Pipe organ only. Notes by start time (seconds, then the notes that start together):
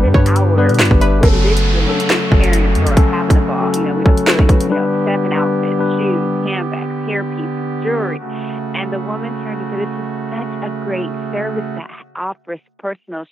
Already playing: D3 B3 G4
1.23 C#3 A3 F#4
4.71 D3 B3 G4
8.19 C#3 A3 F#4